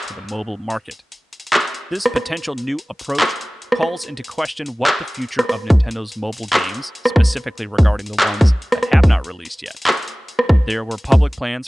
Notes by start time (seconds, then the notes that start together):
0.03 closed hi-hat
0.08 closed hi-hat
0.29 closed hi-hat
0.70 closed hi-hat
0.91 closed hi-hat
1.12 closed hi-hat
1.33 closed hi-hat
1.40 closed hi-hat
1.47 closed hi-hat
1.53 clap, closed hi-hat
1.60 closed hi-hat
1.67 closed hi-hat
1.74 closed hi-hat
1.95 closed hi-hat
2.06 cross-stick, closed hi-hat
2.16 cross-stick, closed hi-hat
2.37 closed hi-hat
2.58 closed hi-hat
2.79 closed hi-hat
2.99 closed hi-hat, open hi-hat
3.05 closed hi-hat
3.10 closed hi-hat
3.15 closed hi-hat
3.20 clap, closed hi-hat
3.25 closed hi-hat
3.31 closed hi-hat
3.36 closed hi-hat
3.41 closed hi-hat
3.62 closed hi-hat
3.72 cross-stick
3.83 cross-stick
4.03 closed hi-hat
4.24 closed hi-hat
4.31 closed hi-hat
4.38 closed hi-hat
4.45 closed hi-hat
4.66 closed hi-hat
4.87 clap, closed hi-hat
5.08 closed hi-hat
5.15 closed hi-hat
5.22 closed hi-hat
5.29 closed hi-hat
5.39 cross-stick, closed hi-hat
5.49 cross-stick, open hi-hat
5.70 kick, closed hi-hat
5.91 closed hi-hat
6.12 closed hi-hat
6.33 closed hi-hat, open hi-hat
6.38 closed hi-hat
6.43 closed hi-hat
6.48 closed hi-hat
6.53 clap, closed hi-hat
6.59 closed hi-hat
6.64 closed hi-hat
6.69 closed hi-hat
6.74 closed hi-hat
6.95 closed hi-hat
7.05 cross-stick
7.16 kick, cross-stick
7.37 closed hi-hat
7.58 closed hi-hat
7.79 kick, closed hi-hat
7.99 closed hi-hat
8.06 closed hi-hat
8.13 closed hi-hat
8.20 clap, closed hi-hat
8.27 closed hi-hat
8.34 closed hi-hat
8.41 kick, closed hi-hat
8.62 closed hi-hat
8.72 cross-stick, closed hi-hat
8.83 cross-stick, closed hi-hat
8.93 kick
9.04 kick, closed hi-hat
9.24 closed hi-hat
9.45 closed hi-hat
9.66 closed hi-hat, open hi-hat
9.71 closed hi-hat
9.76 closed hi-hat
9.82 closed hi-hat
9.87 clap
9.92 closed hi-hat
9.97 closed hi-hat
10.02 closed hi-hat
10.08 closed hi-hat
10.28 closed hi-hat
10.39 cross-stick
10.49 kick, cross-stick
10.70 closed hi-hat
10.91 closed hi-hat
10.98 closed hi-hat
11.05 closed hi-hat
11.12 kick, closed hi-hat
11.33 closed hi-hat